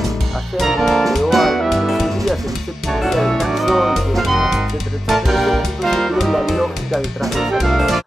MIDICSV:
0, 0, Header, 1, 8, 480
1, 0, Start_track
1, 0, Key_signature, -2, "major"
1, 0, Tempo, 280505
1, 537, Time_signature, 4, 2, 24, 8
1, 13739, End_track
2, 0, Start_track
2, 0, Title_t, "Trumpet section"
2, 0, Program_c, 0, 61
2, 1026, Note_on_c, 0, 65, 95
2, 1037, Note_on_c, 0, 74, 85
2, 1038, Note_on_c, 0, 69, 92
2, 1040, Note_on_c, 0, 82, 112
2, 1286, Note_off_c, 0, 65, 0
2, 1292, Note_off_c, 0, 74, 0
2, 1299, Note_off_c, 0, 69, 0
2, 1299, Note_off_c, 0, 82, 0
2, 1307, Note_on_c, 0, 65, 97
2, 1308, Note_on_c, 0, 81, 110
2, 1310, Note_on_c, 0, 70, 94
2, 1312, Note_on_c, 0, 74, 96
2, 1929, Note_off_c, 0, 65, 0
2, 1930, Note_off_c, 0, 70, 0
2, 1930, Note_off_c, 0, 81, 0
2, 1932, Note_off_c, 0, 74, 0
2, 2225, Note_on_c, 0, 71, 90
2, 2228, Note_on_c, 0, 78, 110
2, 2236, Note_on_c, 0, 64, 91
2, 2237, Note_on_c, 0, 74, 86
2, 2691, Note_off_c, 0, 71, 0
2, 2692, Note_off_c, 0, 78, 0
2, 2697, Note_off_c, 0, 64, 0
2, 2697, Note_off_c, 0, 74, 0
2, 2738, Note_on_c, 0, 76, 93
2, 2743, Note_on_c, 0, 62, 77
2, 2747, Note_on_c, 0, 67, 78
2, 2748, Note_on_c, 0, 71, 77
2, 3414, Note_off_c, 0, 62, 0
2, 3702, Note_off_c, 0, 76, 0
2, 3706, Note_off_c, 0, 67, 0
2, 3706, Note_off_c, 0, 71, 0
2, 4891, Note_on_c, 0, 73, 80
2, 4894, Note_on_c, 0, 66, 88
2, 4894, Note_on_c, 0, 74, 79
2, 4895, Note_on_c, 0, 81, 94
2, 5144, Note_off_c, 0, 73, 0
2, 5146, Note_off_c, 0, 66, 0
2, 5146, Note_off_c, 0, 74, 0
2, 5147, Note_off_c, 0, 81, 0
2, 5169, Note_on_c, 0, 69, 77
2, 5170, Note_on_c, 0, 62, 79
2, 5170, Note_on_c, 0, 78, 87
2, 5181, Note_on_c, 0, 73, 70
2, 5334, Note_off_c, 0, 62, 0
2, 5334, Note_off_c, 0, 69, 0
2, 5334, Note_off_c, 0, 78, 0
2, 5340, Note_off_c, 0, 73, 0
2, 5357, Note_on_c, 0, 76, 100
2, 5359, Note_on_c, 0, 69, 83
2, 5361, Note_on_c, 0, 73, 87
2, 5363, Note_on_c, 0, 62, 83
2, 5825, Note_off_c, 0, 76, 0
2, 5826, Note_off_c, 0, 69, 0
2, 5827, Note_off_c, 0, 73, 0
2, 5828, Note_off_c, 0, 62, 0
2, 5845, Note_on_c, 0, 74, 100
2, 5850, Note_on_c, 0, 61, 89
2, 5850, Note_on_c, 0, 66, 77
2, 5852, Note_on_c, 0, 57, 80
2, 6120, Note_off_c, 0, 74, 0
2, 6123, Note_off_c, 0, 61, 0
2, 6123, Note_off_c, 0, 66, 0
2, 6124, Note_off_c, 0, 57, 0
2, 6152, Note_on_c, 0, 70, 87
2, 6155, Note_on_c, 0, 66, 90
2, 6156, Note_on_c, 0, 75, 104
2, 6159, Note_on_c, 0, 60, 92
2, 6797, Note_off_c, 0, 70, 0
2, 6799, Note_off_c, 0, 66, 0
2, 6799, Note_off_c, 0, 75, 0
2, 6801, Note_off_c, 0, 60, 0
2, 7124, Note_on_c, 0, 63, 82
2, 7127, Note_on_c, 0, 77, 91
2, 7133, Note_on_c, 0, 72, 79
2, 7134, Note_on_c, 0, 70, 77
2, 7196, Note_off_c, 0, 63, 0
2, 7198, Note_off_c, 0, 77, 0
2, 7203, Note_off_c, 0, 72, 0
2, 7204, Note_off_c, 0, 70, 0
2, 7300, Note_on_c, 0, 70, 91
2, 7303, Note_on_c, 0, 84, 109
2, 7304, Note_on_c, 0, 75, 94
2, 7304, Note_on_c, 0, 78, 98
2, 7995, Note_off_c, 0, 70, 0
2, 7997, Note_off_c, 0, 75, 0
2, 7997, Note_off_c, 0, 78, 0
2, 7997, Note_off_c, 0, 84, 0
2, 8706, Note_on_c, 0, 74, 93
2, 8708, Note_on_c, 0, 65, 94
2, 8714, Note_on_c, 0, 81, 101
2, 8715, Note_on_c, 0, 70, 86
2, 8834, Note_off_c, 0, 74, 0
2, 8835, Note_off_c, 0, 65, 0
2, 8841, Note_off_c, 0, 81, 0
2, 8842, Note_off_c, 0, 70, 0
2, 9004, Note_on_c, 0, 79, 106
2, 9013, Note_on_c, 0, 70, 92
2, 9015, Note_on_c, 0, 74, 102
2, 9016, Note_on_c, 0, 65, 95
2, 9617, Note_off_c, 0, 79, 0
2, 9622, Note_off_c, 0, 70, 0
2, 9624, Note_off_c, 0, 65, 0
2, 9624, Note_off_c, 0, 74, 0
2, 9964, Note_on_c, 0, 63, 96
2, 9965, Note_on_c, 0, 72, 98
2, 9967, Note_on_c, 0, 77, 101
2, 9969, Note_on_c, 0, 70, 86
2, 10402, Note_off_c, 0, 63, 0
2, 10402, Note_off_c, 0, 72, 0
2, 10403, Note_off_c, 0, 77, 0
2, 10404, Note_off_c, 0, 70, 0
2, 10446, Note_on_c, 0, 67, 83
2, 10447, Note_on_c, 0, 75, 89
2, 10452, Note_on_c, 0, 60, 80
2, 11330, Note_off_c, 0, 67, 0
2, 11330, Note_off_c, 0, 75, 0
2, 11333, Note_off_c, 0, 60, 0
2, 12564, Note_on_c, 0, 69, 83
2, 12566, Note_on_c, 0, 65, 87
2, 12568, Note_on_c, 0, 82, 96
2, 12569, Note_on_c, 0, 74, 79
2, 12822, Note_off_c, 0, 69, 0
2, 12823, Note_off_c, 0, 65, 0
2, 12824, Note_off_c, 0, 74, 0
2, 12824, Note_off_c, 0, 82, 0
2, 12848, Note_on_c, 0, 69, 76
2, 12851, Note_on_c, 0, 63, 79
2, 12855, Note_on_c, 0, 72, 78
2, 12857, Note_on_c, 0, 79, 96
2, 13014, Note_off_c, 0, 69, 0
2, 13015, Note_off_c, 0, 63, 0
2, 13017, Note_off_c, 0, 72, 0
2, 13019, Note_off_c, 0, 79, 0
2, 13052, Note_on_c, 0, 70, 88
2, 13054, Note_on_c, 0, 62, 92
2, 13054, Note_on_c, 0, 77, 101
2, 13055, Note_on_c, 0, 69, 95
2, 13482, Note_off_c, 0, 70, 0
2, 13483, Note_off_c, 0, 62, 0
2, 13483, Note_off_c, 0, 69, 0
2, 13483, Note_off_c, 0, 77, 0
2, 13531, Note_on_c, 0, 74, 96
2, 13532, Note_on_c, 0, 58, 83
2, 13534, Note_on_c, 0, 69, 81
2, 13542, Note_on_c, 0, 65, 81
2, 13654, Note_off_c, 0, 74, 0
2, 13655, Note_off_c, 0, 58, 0
2, 13656, Note_off_c, 0, 69, 0
2, 13663, Note_off_c, 0, 65, 0
2, 13739, End_track
3, 0, Start_track
3, 0, Title_t, "Saxophone section"
3, 0, Program_c, 1, 65
3, 1491, Note_on_c, 1, 58, 77
3, 1492, Note_on_c, 1, 69, 90
3, 1495, Note_on_c, 1, 62, 80
3, 1498, Note_on_c, 1, 53, 91
3, 2206, Note_off_c, 1, 58, 0
3, 2206, Note_off_c, 1, 69, 0
3, 2208, Note_off_c, 1, 62, 0
3, 2210, Note_off_c, 1, 53, 0
3, 3227, Note_on_c, 1, 61, 104
3, 3229, Note_on_c, 1, 69, 116
3, 3230, Note_on_c, 1, 64, 101
3, 3236, Note_on_c, 1, 55, 115
3, 3857, Note_off_c, 1, 61, 0
3, 3859, Note_off_c, 1, 64, 0
3, 3859, Note_off_c, 1, 69, 0
3, 3862, Note_off_c, 1, 55, 0
3, 5162, Note_on_c, 1, 62, 108
3, 5166, Note_on_c, 1, 61, 106
3, 5166, Note_on_c, 1, 69, 125
3, 5167, Note_on_c, 1, 54, 119
3, 5785, Note_off_c, 1, 62, 0
3, 5786, Note_off_c, 1, 61, 0
3, 5787, Note_off_c, 1, 54, 0
3, 5787, Note_off_c, 1, 69, 0
3, 6789, Note_on_c, 1, 60, 90
3, 6789, Note_on_c, 1, 70, 102
3, 6794, Note_on_c, 1, 54, 100
3, 6804, Note_on_c, 1, 65, 88
3, 7494, Note_off_c, 1, 60, 0
3, 7494, Note_off_c, 1, 70, 0
3, 7497, Note_off_c, 1, 54, 0
3, 7502, Note_off_c, 1, 65, 0
3, 9173, Note_on_c, 1, 65, 89
3, 9175, Note_on_c, 1, 62, 87
3, 9178, Note_on_c, 1, 70, 113
3, 9180, Note_on_c, 1, 55, 94
3, 9886, Note_off_c, 1, 65, 0
3, 9887, Note_off_c, 1, 62, 0
3, 9889, Note_off_c, 1, 70, 0
3, 9890, Note_off_c, 1, 55, 0
3, 11076, Note_on_c, 1, 60, 93
3, 11085, Note_on_c, 1, 53, 103
3, 11089, Note_on_c, 1, 69, 107
3, 11091, Note_on_c, 1, 63, 96
3, 11799, Note_off_c, 1, 60, 0
3, 11803, Note_off_c, 1, 53, 0
3, 11805, Note_off_c, 1, 69, 0
3, 11806, Note_off_c, 1, 63, 0
3, 12501, Note_on_c, 1, 58, 89
3, 12509, Note_on_c, 1, 62, 89
3, 12514, Note_on_c, 1, 53, 96
3, 12514, Note_on_c, 1, 69, 96
3, 12710, Note_off_c, 1, 58, 0
3, 12715, Note_off_c, 1, 62, 0
3, 12718, Note_off_c, 1, 53, 0
3, 12719, Note_off_c, 1, 69, 0
3, 13307, Note_on_c, 1, 62, 111
3, 13313, Note_on_c, 1, 53, 114
3, 13318, Note_on_c, 1, 58, 109
3, 13318, Note_on_c, 1, 72, 125
3, 13739, Note_off_c, 1, 53, 0
3, 13739, Note_off_c, 1, 58, 0
3, 13739, Note_off_c, 1, 62, 0
3, 13739, Note_off_c, 1, 72, 0
3, 13739, End_track
4, 0, Start_track
4, 0, Title_t, "Trombone section"
4, 0, Program_c, 2, 61
4, 1021, Note_on_c, 2, 58, 93
4, 1022, Note_on_c, 2, 53, 84
4, 1025, Note_on_c, 2, 50, 86
4, 1290, Note_off_c, 2, 53, 0
4, 1290, Note_off_c, 2, 58, 0
4, 1292, Note_off_c, 2, 50, 0
4, 1315, Note_on_c, 2, 50, 97
4, 1323, Note_on_c, 2, 58, 92
4, 1325, Note_on_c, 2, 53, 92
4, 1933, Note_off_c, 2, 50, 0
4, 1938, Note_off_c, 2, 58, 0
4, 1939, Note_off_c, 2, 53, 0
4, 2248, Note_on_c, 2, 62, 89
4, 2248, Note_on_c, 2, 66, 90
4, 2249, Note_on_c, 2, 59, 85
4, 2703, Note_off_c, 2, 59, 0
4, 2703, Note_off_c, 2, 62, 0
4, 2703, Note_off_c, 2, 66, 0
4, 2736, Note_on_c, 2, 64, 73
4, 2738, Note_on_c, 2, 59, 73
4, 2741, Note_on_c, 2, 55, 72
4, 3701, Note_off_c, 2, 64, 0
4, 3702, Note_off_c, 2, 59, 0
4, 3703, Note_off_c, 2, 55, 0
4, 4866, Note_on_c, 2, 57, 83
4, 4870, Note_on_c, 2, 54, 73
4, 4877, Note_on_c, 2, 49, 82
4, 5131, Note_off_c, 2, 57, 0
4, 5133, Note_off_c, 2, 54, 0
4, 5137, Note_off_c, 2, 49, 0
4, 5160, Note_on_c, 2, 61, 75
4, 5167, Note_on_c, 2, 57, 73
4, 5168, Note_on_c, 2, 66, 76
4, 5329, Note_off_c, 2, 61, 0
4, 5333, Note_off_c, 2, 57, 0
4, 5333, Note_off_c, 2, 66, 0
4, 5361, Note_on_c, 2, 61, 76
4, 5368, Note_on_c, 2, 57, 76
4, 5370, Note_on_c, 2, 64, 74
4, 5822, Note_off_c, 2, 57, 0
4, 5827, Note_off_c, 2, 61, 0
4, 5832, Note_off_c, 2, 64, 0
4, 5842, Note_on_c, 2, 57, 72
4, 5846, Note_on_c, 2, 62, 77
4, 5847, Note_on_c, 2, 54, 78
4, 6106, Note_off_c, 2, 54, 0
4, 6119, Note_off_c, 2, 57, 0
4, 6119, Note_on_c, 2, 60, 82
4, 6121, Note_off_c, 2, 62, 0
4, 6121, Note_on_c, 2, 63, 84
4, 6127, Note_on_c, 2, 54, 92
4, 6781, Note_off_c, 2, 60, 0
4, 6782, Note_off_c, 2, 63, 0
4, 6785, Note_off_c, 2, 54, 0
4, 7082, Note_on_c, 2, 65, 75
4, 7083, Note_on_c, 2, 54, 86
4, 7090, Note_on_c, 2, 60, 77
4, 7163, Note_off_c, 2, 65, 0
4, 7164, Note_off_c, 2, 54, 0
4, 7169, Note_off_c, 2, 60, 0
4, 7271, Note_on_c, 2, 54, 85
4, 7273, Note_on_c, 2, 51, 79
4, 7275, Note_on_c, 2, 60, 80
4, 7980, Note_off_c, 2, 54, 0
4, 7981, Note_off_c, 2, 51, 0
4, 7982, Note_off_c, 2, 60, 0
4, 8698, Note_on_c, 2, 57, 94
4, 8828, Note_off_c, 2, 57, 0
4, 8987, Note_on_c, 2, 67, 86
4, 8988, Note_on_c, 2, 62, 89
4, 8992, Note_on_c, 2, 58, 96
4, 9609, Note_off_c, 2, 62, 0
4, 9609, Note_off_c, 2, 67, 0
4, 9611, Note_off_c, 2, 58, 0
4, 9955, Note_on_c, 2, 58, 89
4, 9956, Note_on_c, 2, 55, 89
4, 9960, Note_on_c, 2, 65, 86
4, 10397, Note_off_c, 2, 58, 0
4, 10398, Note_off_c, 2, 55, 0
4, 10399, Note_off_c, 2, 65, 0
4, 10422, Note_on_c, 2, 58, 68
4, 10424, Note_on_c, 2, 63, 64
4, 10433, Note_on_c, 2, 55, 69
4, 11046, Note_off_c, 2, 58, 0
4, 11318, Note_off_c, 2, 63, 0
4, 11323, Note_off_c, 2, 55, 0
4, 12547, Note_on_c, 2, 53, 84
4, 12553, Note_on_c, 2, 50, 83
4, 12553, Note_on_c, 2, 58, 82
4, 12812, Note_off_c, 2, 53, 0
4, 12816, Note_off_c, 2, 50, 0
4, 12816, Note_off_c, 2, 58, 0
4, 12833, Note_on_c, 2, 67, 72
4, 13006, Note_off_c, 2, 67, 0
4, 13036, Note_on_c, 2, 62, 76
4, 13036, Note_on_c, 2, 65, 75
4, 13037, Note_on_c, 2, 57, 83
4, 13473, Note_off_c, 2, 62, 0
4, 13473, Note_off_c, 2, 65, 0
4, 13474, Note_off_c, 2, 57, 0
4, 13503, Note_on_c, 2, 53, 76
4, 13505, Note_on_c, 2, 57, 76
4, 13509, Note_on_c, 2, 62, 75
4, 13633, Note_off_c, 2, 53, 0
4, 13634, Note_off_c, 2, 57, 0
4, 13637, Note_off_c, 2, 62, 0
4, 13739, End_track
5, 0, Start_track
5, 0, Title_t, "Grand piano"
5, 0, Program_c, 3, 0
5, 0, Note_on_c, 3, 55, 55
5, 0, Note_on_c, 3, 57, 50
5, 0, Note_on_c, 3, 63, 60
5, 485, Note_off_c, 3, 55, 0
5, 490, Note_off_c, 3, 57, 0
5, 497, Note_off_c, 3, 63, 0
5, 13739, End_track
6, 0, Start_track
6, 0, Title_t, "Upright bass"
6, 0, Program_c, 4, 32
6, 52, Note_on_c, 4, 33, 97
6, 520, Note_off_c, 4, 33, 0
6, 533, Note_on_c, 4, 34, 86
6, 1001, Note_off_c, 4, 34, 0
6, 1011, Note_on_c, 4, 36, 94
6, 1174, Note_off_c, 4, 36, 0
6, 1174, Note_on_c, 4, 34, 64
6, 1326, Note_off_c, 4, 34, 0
6, 1336, Note_on_c, 4, 33, 74
6, 1472, Note_off_c, 4, 33, 0
6, 1483, Note_on_c, 4, 38, 90
6, 1955, Note_off_c, 4, 38, 0
6, 1970, Note_on_c, 4, 41, 92
6, 2438, Note_off_c, 4, 41, 0
6, 2463, Note_on_c, 4, 40, 83
6, 2920, Note_off_c, 4, 40, 0
6, 2930, Note_on_c, 4, 43, 97
6, 3398, Note_off_c, 4, 43, 0
6, 3417, Note_on_c, 4, 45, 90
6, 3571, Note_off_c, 4, 45, 0
6, 3571, Note_on_c, 4, 43, 59
6, 3724, Note_off_c, 4, 43, 0
6, 3734, Note_on_c, 4, 40, 70
6, 3875, Note_off_c, 4, 40, 0
6, 3885, Note_on_c, 4, 40, 98
6, 4056, Note_on_c, 4, 37, 63
6, 4081, Note_off_c, 4, 40, 0
6, 4196, Note_off_c, 4, 37, 0
6, 4206, Note_on_c, 4, 33, 73
6, 4359, Note_off_c, 4, 33, 0
6, 4371, Note_on_c, 4, 38, 91
6, 4838, Note_off_c, 4, 38, 0
6, 4851, Note_on_c, 4, 37, 96
6, 5014, Note_off_c, 4, 37, 0
6, 5014, Note_on_c, 4, 33, 72
6, 5165, Note_off_c, 4, 33, 0
6, 5176, Note_on_c, 4, 30, 74
6, 5320, Note_off_c, 4, 30, 0
6, 5330, Note_on_c, 4, 35, 94
6, 5798, Note_off_c, 4, 35, 0
6, 5813, Note_on_c, 4, 33, 106
6, 6279, Note_off_c, 4, 33, 0
6, 6290, Note_on_c, 4, 32, 88
6, 6757, Note_off_c, 4, 32, 0
6, 6774, Note_on_c, 4, 30, 90
6, 7240, Note_off_c, 4, 30, 0
6, 7253, Note_on_c, 4, 29, 97
6, 7719, Note_off_c, 4, 29, 0
6, 7730, Note_on_c, 4, 32, 98
6, 8198, Note_off_c, 4, 32, 0
6, 8210, Note_on_c, 4, 31, 85
6, 8678, Note_off_c, 4, 31, 0
6, 8688, Note_on_c, 4, 33, 102
6, 9150, Note_off_c, 4, 33, 0
6, 9161, Note_on_c, 4, 34, 85
6, 9633, Note_off_c, 4, 34, 0
6, 9640, Note_on_c, 4, 38, 97
6, 10113, Note_off_c, 4, 38, 0
6, 10121, Note_on_c, 4, 39, 92
6, 10593, Note_off_c, 4, 39, 0
6, 10610, Note_on_c, 4, 43, 106
6, 10883, Note_off_c, 4, 43, 0
6, 11095, Note_on_c, 4, 41, 94
6, 11560, Note_off_c, 4, 41, 0
6, 11575, Note_on_c, 4, 36, 100
6, 12041, Note_off_c, 4, 36, 0
6, 12050, Note_on_c, 4, 34, 93
6, 12518, Note_off_c, 4, 34, 0
6, 12528, Note_on_c, 4, 33, 106
6, 12997, Note_off_c, 4, 33, 0
6, 13009, Note_on_c, 4, 36, 97
6, 13478, Note_off_c, 4, 36, 0
6, 13488, Note_on_c, 4, 34, 96
6, 13739, Note_off_c, 4, 34, 0
6, 13739, End_track
7, 0, Start_track
7, 0, Title_t, "Muted upright bass strokes"
7, 10907, Note_on_c, 9, 29, 41
7, 11078, Note_off_c, 9, 29, 0
7, 13739, End_track
8, 0, Start_track
8, 0, Title_t, "Drums"
8, 56, Note_on_c, 9, 44, 67
8, 65, Note_on_c, 9, 38, 59
8, 228, Note_off_c, 9, 44, 0
8, 236, Note_off_c, 9, 38, 0
8, 349, Note_on_c, 9, 49, 96
8, 354, Note_on_c, 9, 36, 83
8, 520, Note_off_c, 9, 49, 0
8, 526, Note_off_c, 9, 36, 0
8, 1016, Note_on_c, 9, 44, 62
8, 1016, Note_on_c, 9, 51, 87
8, 1187, Note_off_c, 9, 44, 0
8, 1187, Note_off_c, 9, 51, 0
8, 1496, Note_on_c, 9, 51, 78
8, 1668, Note_off_c, 9, 51, 0
8, 1797, Note_on_c, 9, 38, 65
8, 1968, Note_off_c, 9, 38, 0
8, 1974, Note_on_c, 9, 44, 60
8, 1974, Note_on_c, 9, 51, 82
8, 2145, Note_off_c, 9, 44, 0
8, 2145, Note_off_c, 9, 51, 0
8, 2260, Note_on_c, 9, 51, 74
8, 2269, Note_on_c, 9, 38, 106
8, 2431, Note_off_c, 9, 51, 0
8, 2440, Note_off_c, 9, 38, 0
8, 2936, Note_on_c, 9, 44, 72
8, 2936, Note_on_c, 9, 51, 89
8, 3107, Note_off_c, 9, 44, 0
8, 3107, Note_off_c, 9, 51, 0
8, 3415, Note_on_c, 9, 51, 84
8, 3586, Note_off_c, 9, 51, 0
8, 3587, Note_on_c, 9, 38, 30
8, 3739, Note_off_c, 9, 38, 0
8, 3739, Note_on_c, 9, 38, 56
8, 3889, Note_on_c, 9, 44, 56
8, 3889, Note_on_c, 9, 51, 75
8, 3911, Note_off_c, 9, 38, 0
8, 4058, Note_on_c, 9, 38, 33
8, 4060, Note_off_c, 9, 44, 0
8, 4060, Note_off_c, 9, 51, 0
8, 4218, Note_off_c, 9, 38, 0
8, 4218, Note_on_c, 9, 38, 55
8, 4367, Note_on_c, 9, 51, 84
8, 4390, Note_off_c, 9, 38, 0
8, 4539, Note_off_c, 9, 51, 0
8, 4848, Note_on_c, 9, 44, 64
8, 4848, Note_on_c, 9, 51, 82
8, 5019, Note_off_c, 9, 44, 0
8, 5019, Note_off_c, 9, 51, 0
8, 5338, Note_on_c, 9, 51, 79
8, 5509, Note_off_c, 9, 51, 0
8, 5819, Note_on_c, 9, 44, 72
8, 5819, Note_on_c, 9, 51, 79
8, 5990, Note_off_c, 9, 44, 0
8, 5990, Note_off_c, 9, 51, 0
8, 6106, Note_on_c, 9, 51, 57
8, 6277, Note_off_c, 9, 51, 0
8, 6293, Note_on_c, 9, 51, 80
8, 6464, Note_off_c, 9, 51, 0
8, 6777, Note_on_c, 9, 44, 57
8, 6777, Note_on_c, 9, 51, 84
8, 6948, Note_off_c, 9, 44, 0
8, 6948, Note_off_c, 9, 51, 0
8, 7086, Note_on_c, 9, 38, 51
8, 7257, Note_off_c, 9, 38, 0
8, 7265, Note_on_c, 9, 51, 73
8, 7436, Note_off_c, 9, 51, 0
8, 7738, Note_on_c, 9, 44, 55
8, 7738, Note_on_c, 9, 51, 74
8, 7909, Note_off_c, 9, 44, 0
8, 7909, Note_off_c, 9, 51, 0
8, 8032, Note_on_c, 9, 51, 59
8, 8203, Note_off_c, 9, 51, 0
8, 8213, Note_on_c, 9, 51, 70
8, 8384, Note_off_c, 9, 51, 0
8, 8703, Note_on_c, 9, 44, 61
8, 8703, Note_on_c, 9, 51, 92
8, 8874, Note_off_c, 9, 44, 0
8, 8874, Note_off_c, 9, 51, 0
8, 8989, Note_on_c, 9, 49, 88
8, 8991, Note_on_c, 9, 36, 102
8, 9160, Note_off_c, 9, 49, 0
8, 9162, Note_off_c, 9, 36, 0
8, 9471, Note_on_c, 9, 36, 67
8, 9642, Note_off_c, 9, 36, 0
8, 9659, Note_on_c, 9, 44, 52
8, 9659, Note_on_c, 9, 51, 78
8, 9830, Note_off_c, 9, 44, 0
8, 9830, Note_off_c, 9, 51, 0
8, 9953, Note_on_c, 9, 51, 55
8, 10124, Note_off_c, 9, 51, 0
8, 10139, Note_on_c, 9, 51, 77
8, 10310, Note_off_c, 9, 51, 0
8, 10617, Note_on_c, 9, 44, 64
8, 10617, Note_on_c, 9, 51, 83
8, 10788, Note_off_c, 9, 44, 0
8, 10788, Note_off_c, 9, 51, 0
8, 11095, Note_on_c, 9, 51, 76
8, 11266, Note_off_c, 9, 51, 0
8, 11574, Note_on_c, 9, 44, 66
8, 11574, Note_on_c, 9, 51, 86
8, 11745, Note_off_c, 9, 44, 0
8, 11745, Note_off_c, 9, 51, 0
8, 11865, Note_on_c, 9, 51, 57
8, 12036, Note_off_c, 9, 51, 0
8, 12047, Note_on_c, 9, 51, 73
8, 12218, Note_off_c, 9, 51, 0
8, 12353, Note_on_c, 9, 38, 66
8, 12524, Note_off_c, 9, 38, 0
8, 12524, Note_on_c, 9, 44, 77
8, 12524, Note_on_c, 9, 51, 90
8, 12695, Note_off_c, 9, 44, 0
8, 12695, Note_off_c, 9, 51, 0
8, 13007, Note_on_c, 9, 51, 76
8, 13178, Note_off_c, 9, 51, 0
8, 13488, Note_on_c, 9, 44, 72
8, 13488, Note_on_c, 9, 51, 84
8, 13497, Note_on_c, 9, 38, 42
8, 13659, Note_off_c, 9, 44, 0
8, 13659, Note_off_c, 9, 51, 0
8, 13668, Note_off_c, 9, 38, 0
8, 13739, End_track
0, 0, End_of_file